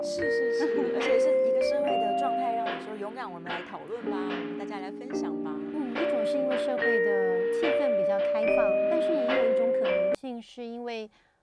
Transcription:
Already playing: upright bass A#1, tine electric piano D#3 G3 A#3 D4 F4, vibraphone D5
0.17 upright bass G1, brush sweep
0.22 vibraphone A#4
0.73 tine electric piano A#3 C4 D#4 G4
1.00 snare, hi-hat pedal
1.05 vibraphone C5
1.61 vibraphone D5
1.78 tine electric piano F3 G#3
1.83 upright bass F1, tine electric piano C4 D#4, brush sweep
1.87 tine electric piano G4, vibraphone F5
2.66 snare, hi-hat pedal
3.46 upright bass A#1, brush sweep, snare
4.01 tine electric piano F#3 A#3 C#4
4.06 tine electric piano D4 G#4
4.30 snare, hi-hat pedal
5.10 upright bass D#2, tine electric piano F3 A#3 D4 D#4 G4, brush sweep
5.95 vibraphone D5, snare, hi-hat pedal
6.51 muted upright bass stroke, snare
6.77 upright bass A#1, brush sweep, snare
6.82 vibraphone A#4
7.62 vibraphone D5, snare, hi-hat pedal
8.18 snare
8.43 upright bass F1, tine electric piano F3 G#3 C4 D#4, vibraphone D5, brush sweep
8.48 tine electric piano G4, vibraphone D#5
9.28 snare, hi-hat pedal
9.33 vibraphone C5
9.84 snare
9.89 vibraphone D5
10.12 upright bass A#1

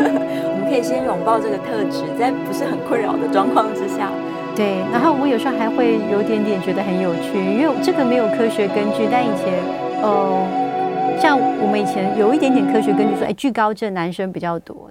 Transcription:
Already playing: ambient pad C#4 E4 B4, synth bell B4
0.02 violin section E4 E5, shakuhachi E5
0.79 ambient pad F#4
0.98 synth bell A4, shakuhachi C5
1.16 shakuhachi C#5
1.95 shakuhachi B4
2.91 synth bell C#4, shakuhachi G#4
3.09 shakuhachi A4
3.87 shakuhachi F#4
7.73 shakuhachi F#5
7.78 shakuhachi E5
8.69 shakuhachi C#5, synth bell G#5
9.62 shakuhachi F#5
10.12 synth bell A4
11.08 synth bell B4
12.54 synth bell C#4
13.03 synth bell A4 F#5

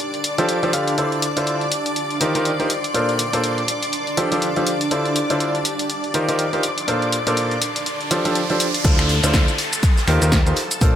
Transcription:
Already playing: ambient pad D4 A5 C6, string machine D5 D6
0.14 ambient pad G4, closed hi-hat
0.24 closed hi-hat
0.38 grand piano F3 D4 F4 G4 A4 C5, closed hi-hat
0.49 closed hi-hat
0.63 grand piano F3 D4 F4 G4 A4 C5, closed hi-hat
0.73 grand piano D3 D4 F4 G4 A4 F5, closed hi-hat
0.88 closed hi-hat
0.98 grand piano D3 D4 E4 F4 A4 C5, closed hi-hat
1.04 ambient pad F4
1.12 closed hi-hat
1.22 closed hi-hat
1.37 grand piano D3 D4 E4 F4 A4 C5, closed hi-hat
1.43 ambient pad C6
1.47 closed hi-hat
1.61 closed hi-hat
1.72 closed hi-hat
1.86 closed hi-hat
1.96 closed hi-hat
2.10 closed hi-hat
2.21 grand piano D#3 D#4 F4 G4 A#4 C5, closed hi-hat
2.35 grand piano D#3 D#4 F4 G4 A#4 C5, closed hi-hat
2.45 closed hi-hat
2.60 grand piano D#4 F4 G4 A#4 C5, closed hi-hat
2.70 ambient pad D4, closed hi-hat
2.84 closed hi-hat
2.93 grand piano A#2 D4 F4 A4 A#4 C5, ambient pad A5, closed hi-hat
3.09 closed hi-hat
3.19 closed hi-hat
3.33 grand piano A#2 D4 F4 A4 A#4 C5, closed hi-hat
3.44 closed hi-hat
3.58 closed hi-hat
3.68 closed hi-hat
3.83 closed hi-hat
3.93 closed hi-hat
3.98 ambient pad G4
4.07 closed hi-hat
4.17 grand piano F3 D4 F4 G4 A4 C5, closed hi-hat
4.32 grand piano F3 D4 F4 G4 A4 C5, closed hi-hat
4.42 closed hi-hat
4.56 grand piano F3 D4 F4 G4 A4 C5, closed hi-hat
4.67 closed hi-hat
4.81 closed hi-hat
4.91 grand piano D3 D4 E4 F4 A4 C5, closed hi-hat, riser
5.05 closed hi-hat
5.16 closed hi-hat
5.30 grand piano D3 D4 E4 F4 A4 C5, closed hi-hat
5.36 ambient pad C6, closed hi-hat
5.55 closed hi-hat
5.65 closed hi-hat
5.79 closed hi-hat
5.90 closed hi-hat
6.04 closed hi-hat
6.14 grand piano D#3 D#4 F4 G4 A#4 C5, closed hi-hat
6.28 grand piano D#3 D#4 F4 G4 A#4 C5, closed hi-hat
6.39 closed hi-hat
6.53 grand piano D#4 F4 G4 A#4 C5, closed hi-hat
6.63 ambient pad D4, closed hi-hat
6.78 closed hi-hat
6.88 grand piano A#2 D4 F4 A4 A#4 C5, ambient pad A5, closed hi-hat
7.02 closed hi-hat
7.12 closed hi-hat
7.27 grand piano A#2 D4 F4 A4 A#4 C5, closed hi-hat
7.37 closed hi-hat
7.51 closed hi-hat
7.62 closed hi-hat
7.76 closed hi-hat
7.86 closed hi-hat
8.01 closed hi-hat
8.11 grand piano F3 D4 F4 G4 A4 C5, closed hi-hat
8.25 grand piano F3 D4 F4 G4 A4 C5, closed hi-hat
8.35 closed hi-hat
8.50 grand piano F3 D4 F4 G4 A4 C5, closed hi-hat
8.60 closed hi-hat
8.74 closed hi-hat
8.84 analog synth bass D2, grand piano D3 D4 E4 F4 A4 C5, string machine A4 A5, kick, closed hi-hat, crash, downlifter, shaker
8.99 finger snap, snare, shaker
9.09 closed hi-hat, open hi-hat
9.24 analog synth bass D2, grand piano D3 D4 E4 F4 A4 C5, closed hi-hat, shaker
9.34 kick, snare, closed hi-hat, shaker
9.48 closed hi-hat, shaker
9.58 closed hi-hat, open hi-hat
9.73 closed hi-hat, shaker
9.83 kick, closed hi-hat, open hi-hat, shaker
9.97 snare, shaker
10.08 analog synth bass D#2, grand piano D#3 D#4 F4 G4 A#4 C5, finger snap, closed hi-hat, open hi-hat
10.22 analog synth bass D#2, grand piano D#3 D#4 F4 G4 A#4 C5, closed hi-hat, shaker
10.32 kick, snare, closed hi-hat, shaker
10.46 analog synth bass D#2, grand piano D#4 F4 G4 A#4 C5, closed hi-hat, shaker
10.56 snare, closed hi-hat, open hi-hat
10.71 closed hi-hat, shaker
10.81 analog synth bass A#1, grand piano A#2 D4 F4 A4 A#4 C5, kick, closed hi-hat, shaker

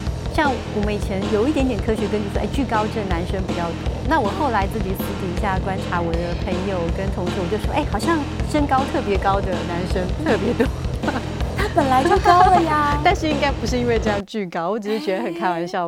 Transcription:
0.07 picked electric bass E1, kick, open hi-hat
0.26 kick
0.35 kick
0.44 picked electric bass E1, snare, open hi-hat
0.66 picked electric bass E1
0.83 picked electric bass E1, kick, open hi-hat
1.02 picked electric bass E1, kick
1.21 picked electric bass E1, snare, open hi-hat
1.60 picked electric bass E1, kick, open hi-hat
1.79 kick
1.88 kick
1.97 picked electric bass E1, snare, open hi-hat
2.18 picked electric bass E1
2.34 picked electric bass E1, kick, open hi-hat
2.54 picked electric bass E1, kick
2.73 picked electric bass E1, snare, open hi-hat
3.11 picked electric bass E1, kick, open hi-hat
3.30 kick
3.39 kick
3.48 picked electric bass E1, snare, open hi-hat
3.69 picked electric bass E1
3.86 picked electric bass E1, kick, open hi-hat
4.05 picked electric bass E1, kick
4.24 picked electric bass E1, snare, open hi-hat
4.61 picked electric bass E1, kick, open hi-hat
4.81 kick
4.90 kick
4.99 picked electric bass E1, snare, open hi-hat
5.19 picked electric bass E1
5.37 picked electric bass E1, kick, open hi-hat
5.56 picked electric bass E1, kick
5.76 picked electric bass E1, snare
5.95 floor tom
6.13 picked electric bass E1, kick, crash
6.32 kick
6.42 kick
6.51 picked electric bass E1, snare, open hi-hat
6.70 picked electric bass E1
6.89 picked electric bass E1, kick, open hi-hat
7.07 picked electric bass E1, kick
7.26 picked electric bass E1, snare, open hi-hat
7.64 picked electric bass E1, kick, open hi-hat
7.83 kick
7.93 kick
8.01 picked electric bass E1, snare, open hi-hat
8.21 picked electric bass E1
8.40 picked electric bass E1, kick, open hi-hat
8.58 picked electric bass E1, kick
8.77 picked electric bass E1, snare, open hi-hat
9.15 picked electric bass E1, kick, open hi-hat
9.34 kick
9.43 kick
9.52 picked electric bass E1, snare, open hi-hat
9.71 picked electric bass E1
9.90 picked electric bass E1, kick, open hi-hat
10.09 picked electric bass E1, kick
10.27 picked electric bass E1, snare, open hi-hat
10.65 picked electric bass E1, kick, open hi-hat
10.85 kick
10.94 kick
11.02 picked electric bass E1, snare, open hi-hat
11.23 picked electric bass E1
11.40 picked electric bass E1, kick, open hi-hat
11.60 picked electric bass E1, kick
11.79 picked electric bass E1, snare
11.99 snare
12.16 picked electric bass E1, kick, crash
12.35 picked electric bass E1
12.45 kick
12.54 picked electric bass C#2, snare, open hi-hat
12.73 picked electric bass E1
12.92 picked electric bass C#2, kick, open hi-hat
13.11 picked electric bass E1, kick
13.30 picked electric bass C#2, snare, open hi-hat
13.49 picked electric bass E1, kick
13.68 picked electric bass E1, kick, open hi-hat
13.87 picked electric bass G#1
13.96 kick
14.06 picked electric bass E1, snare, open hi-hat

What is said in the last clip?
像我们以前有一点点科学根据说，哎，惧高症男生比较多。那我后来自己私底下观察我的朋友跟同学，我就说，哎，好像身高特别高的男生特别多。嗯他本来就高了呀， 但是应该不是因为这样惧高，我只是觉得很开玩笑。